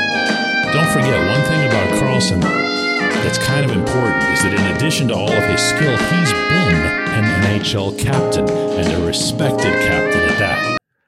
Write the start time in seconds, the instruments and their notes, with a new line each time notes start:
Already playing: tine electric piano G3 A#3 C4 D#4, muted trumpet G#5
0.10 tine electric piano A#3 C4 D#4, muted upright bass stroke, snare, closed hi-hat
0.14 tine electric piano G4, muted trumpet G5
0.26 closed hi-hat
0.30 snare, clap
0.48 closed hi-hat
0.62 upright bass G#1, tine electric piano A#3 C4 D#4, kick, closed hi-hat
0.66 tine electric piano G4, muted trumpet D#5
0.82 upright bass G#2, tine electric piano A#3 C4 D#4, kick, closed hi-hat
0.86 tine electric piano G4
0.98 upright bass F1, tine electric piano G3 C4 D#4
1.02 tine electric piano G#3 G4, muted trumpet C5, closed hi-hat
1.20 muted upright bass stroke
1.35 upright bass G1, kick, closed hi-hat
1.55 snare, closed hi-hat
1.69 upright bass F#1, tine electric piano A3 C4 D#4, snare, clap, closed hi-hat
1.73 tine electric piano G#4, muted trumpet B4
1.88 upright bass G#1, kick, closed hi-hat
2.06 upright bass F#1, open hi-hat
2.27 closed hi-hat
2.41 upright bass G1, tine electric piano B3 D4 F4, kick, closed hi-hat
2.45 tine electric piano G#4, muted trumpet F5
2.76 closed hi-hat
2.80 muted upright bass stroke
2.96 upright bass G2, tine electric piano B3 D4 F4, closed hi-hat
3.00 tine electric piano G#4, muted trumpet D5
3.10 muted trumpet B4, closed hi-hat
3.15 upright bass A#1, muted trumpet C5, snare, clap
3.33 closed hi-hat
3.47 upright bass A#1, tine electric piano C4 D4 G4, kick, closed hi-hat
3.52 tine electric piano G#4
3.68 upright bass A#2, tine electric piano C4 D4 G4, kick, closed hi-hat
3.72 tine electric piano A#4
3.84 upright bass D#2, tine electric piano C4 C#4 F4, muted trumpet A#4, closed hi-hat
3.89 tine electric piano G4
4.05 closed hi-hat
4.21 muted upright bass stroke, closed hi-hat
4.39 upright bass C2, kick, snare, closed hi-hat
4.55 upright bass F1, tine electric piano G3 C4 D#4, snare, clap, closed hi-hat
4.60 tine electric piano G#3 G4
4.75 upright bass F1, kick, closed hi-hat
4.92 upright bass A1, closed hi-hat
5.13 closed hi-hat
5.26 upright bass A#1, tine electric piano G#3 C4 C#4, kick, closed hi-hat
5.31 tine electric piano F4, muted trumpet F4
5.36 tine electric piano D4
5.47 closed hi-hat
5.62 closed hi-hat
5.78 muted trumpet G4, closed hi-hat
5.82 muted upright bass stroke, kick, snare
5.96 closed hi-hat
6.00 snare, clap
6.25 muted trumpet G#4
6.34 closed hi-hat
6.53 tine electric piano G#3 C4 D4, closed hi-hat
6.57 tine electric piano G#4
6.71 muted trumpet F4, kick, closed hi-hat
6.98 muted trumpet G4
7.07 muted upright bass stroke, kick, closed hi-hat
7.21 muted trumpet F4
7.26 upright bass F1, snare, closed hi-hat
7.42 muted upright bass stroke, snare, clap, closed hi-hat
7.61 upright bass G#1, kick
7.77 open hi-hat
7.98 upright bass A1, closed hi-hat
8.12 upright bass A#1, tine electric piano G#3 C4 D4, kick, closed hi-hat
8.17 tine electric piano G#4
8.47 kick, closed hi-hat
8.68 snare, closed hi-hat
8.72 upright bass C2
8.83 closed hi-hat
8.87 snare, clap
9.05 closed hi-hat
9.21 upright bass A#1, kick, closed hi-hat
9.40 tine electric piano G#3 C4 D4, closed hi-hat
9.44 tine electric piano G4
9.58 muted trumpet C5, closed hi-hat
9.76 closed hi-hat
9.91 upright bass G#1, tine electric piano G#3 C4 D4, kick, closed hi-hat
9.95 tine electric piano G#4
10.06 muted trumpet D5
10.12 snare, closed hi-hat
10.28 upright bass G1, snare, clap, closed hi-hat
10.46 closed hi-hat
10.54 muted trumpet D#5
10.62 upright bass B1, tine electric piano B3 D4 D#4, closed hi-hat
10.67 tine electric piano F4